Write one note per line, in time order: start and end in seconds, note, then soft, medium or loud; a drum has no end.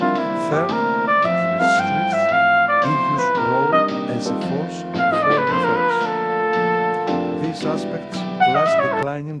0.00 0.15 A#1 medium
0.00 1.20 D3 medium
0.00 0.15 G3 medium
0.00 0.16 G3 medium
0.00 0.13 A#3 medium
0.00 0.16 C4 medium
0.00 0.16 D4 medium
0.00 0.16 E4 medium
0.00 0.16 F4 medium
0.00 0.20 F4 medium
0.00 0.16 A#4 medium
0.15 0.34 C2 medium
0.15 0.55 C3 soft
0.15 0.55 E3 medium
0.15 1.22 A#3 medium
0.15 0.55 A#3 medium
0.15 1.20 E4 medium
0.15 0.54 E4 medium
0.15 3.32 C5 medium
0.15 ride medium
0.20 0.56 D4 medium
0.34 0.51 A#1 medium
0.52 0.69 G1 medium
0.52 0.73 G4 medium
0.68 1.21 D2 loud
0.68 1.07 C3 medium
0.68 1.08 E3 medium
0.68 1.08 A#3 medium
0.68 1.08 D4 medium
0.68 1.07 A#4 medium
0.68 hi-hat pedal medium
0.68 ride medium
1.08 1.26 D5 loud
1.21 1.74 F2 medium
1.21 1.60 F2 soft
1.21 1.61 E3 medium
1.21 3.33 A3 medium
1.21 1.62 A3 medium
1.21 3.32 E4 medium
1.21 3.33 F4 medium
1.21 1.61 E5 loud
1.21 ride medium
1.25 1.62 C4 medium
1.59 1.75 G3 medium
1.59 1.75 C4 medium
1.59 1.75 E4 medium
1.59 1.75 F4 medium
1.59 1.75 A4 medium
1.59 1.81 F5 loud
1.75 2.14 F2 medium
1.75 2.27 G2 loud
1.75 2.14 E3 medium
1.75 2.15 A3 medium
1.75 2.15 C4 medium
1.75 2.14 G5 loud
1.75 hi-hat pedal medium
1.75 ride medium
2.13 2.34 E5 loud
2.29 2.67 F2 soft
2.29 2.81 A2 medium
2.29 2.67 E3 soft
2.29 2.68 A3 medium
2.29 2.67 F5 loud
2.29 ride medium
2.33 2.69 C4 medium
2.68 2.85 D5 loud
2.81 3.20 F2 medium
2.81 3.33 B2 loud
2.81 3.20 E3 medium
2.81 3.21 A3 medium
2.81 3.21 C4 medium
2.81 3.18 C5 medium
2.81 hi-hat pedal medium
2.81 ride medium
3.18 3.39 B4 medium
3.33 3.86 C3 medium
3.33 3.73 C3 soft
3.33 5.29 D#3 medium
3.33 4.40 A#3 medium
3.33 3.73 A#3 soft
3.33 5.29 C4 medium
3.33 3.74 D#4 medium
3.33 4.39 G4 medium
3.33 3.74 G4 medium
3.33 ride medium
3.38 3.72 A#4 medium
3.71 4.21 G3 medium
3.71 4.21 C4 medium
3.71 4.21 D4 medium
3.71 4.21 D#4 medium
3.71 4.21 A#4 medium
3.71 3.82 D#5 loud
3.88 4.40 A#2 medium
3.88 4.26 C3 medium
3.88 4.27 A#3 medium
3.88 4.27 D#4 medium
3.88 4.27 G4 medium
3.88 hi-hat pedal medium
3.88 ride medium
4.25 4.40 G3 medium
4.25 4.40 C4 medium
4.25 4.40 D#4 medium
4.25 4.40 F4 medium
4.25 4.40 A4 medium
4.40 4.93 F2 medium
4.40 4.79 F3 medium
4.40 5.29 A3 medium
4.40 4.79 C4 medium
4.40 4.80 D#4 medium
4.40 5.29 F4 medium
4.40 4.80 A4 medium
4.40 ride medium
4.93 5.46 A2 loud
4.93 5.32 F3 medium
4.93 5.32 C4 medium
4.93 5.32 D#4 medium
4.93 5.33 A4 medium
4.93 snare medium
4.93 hi-hat pedal medium
4.98 5.13 F5 medium
5.12 5.24 D#5 medium
5.12 snare medium
5.23 5.39 D5 loud
5.29 snare medium
5.38 5.53 B4 medium
5.46 5.99 F2 medium
5.46 5.84 A#2 soft
5.46 8.63 D3 medium
5.46 5.85 F3 soft
5.46 7.57 A3 medium
5.46 5.86 A3 medium
5.46 7.57 A#3 medium
5.46 5.80 A#3 medium
5.46 5.80 C4 medium
5.46 5.81 D4 medium
5.46 7.57 F4 medium
5.46 5.80 F4 medium
5.46 5.80 A4 medium
5.46 kick medium
5.46 crash medium
5.50 5.86 D4 medium
5.50 5.66 C5 loud
5.64 5.77 A#4 medium
5.76 5.91 B4 loud
5.90 6.07 A#4 medium
6.00 6.52 D2 medium
6.00 6.39 A#2 soft
6.00 6.39 F3 medium
6.00 6.39 A3 medium
6.00 6.40 D4 medium
6.00 hi-hat pedal medium
6.00 ride medium
6.05 7.62 A4 loud
6.53 7.05 A#1 medium
6.53 6.91 A#2 soft
6.53 6.92 F3 soft
6.53 6.92 A3 medium
6.53 6.93 D4 medium
6.53 ride medium
7.06 7.58 F1 medium
7.06 7.44 A#2 medium
7.06 7.44 F3 medium
7.06 7.45 A3 medium
7.06 7.39 A#3 medium
7.06 7.39 C4 medium
7.06 7.39 D4 medium
7.06 7.45 D4 medium
7.06 7.39 F4 medium
7.06 7.39 G4 medium
7.06 hi-hat pedal medium
7.06 ride medium
7.44 ride soft
7.58 8.11 E1 medium
7.58 7.98 E3 soft
7.58 9.03 G3 medium
7.58 7.93 G3 medium
7.58 8.64 B3 medium
7.58 7.93 B3 soft
7.58 7.93 D4 soft
7.58 9.03 E4 medium
7.58 7.93 E4 soft
7.58 7.93 F#4 medium
7.58 ride medium
7.62 7.99 B3 medium
7.62 7.99 D4 medium
7.62 8.00 G4 medium
8.12 8.64 B1 medium
8.12 8.51 E3 medium
8.12 8.51 B3 medium
8.12 8.52 D4 medium
8.12 hi-hat pedal medium
8.12 ride medium
8.16 8.52 G4 medium
8.41 8.57 F#5 loud
8.49 ride soft
8.55 8.68 D#5 loud
8.65 9.03 A1 medium
8.65 9.03 A2 soft
8.65 9.03 C#3 medium
8.65 9.03 G3 soft
8.65 9.03 A3 medium
8.65 9.03 C#4 medium
8.65 8.81 E5 loud
8.65 ride medium
8.71 9.03 E4 medium
8.80 8.94 C#5 medium
8.93 9.03 A4 loud